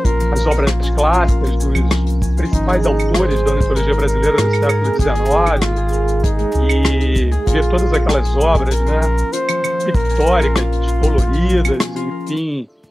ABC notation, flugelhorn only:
X:1
M:4/4
L:1/8
Q:1/4=97
K:Bbdor
V:1 name="Flugelhorn"
B2 F4- F z | E E c2 B B3 | A2 F2 E3 z | F2 A2 B2 c2 |
B2 F4- F z |]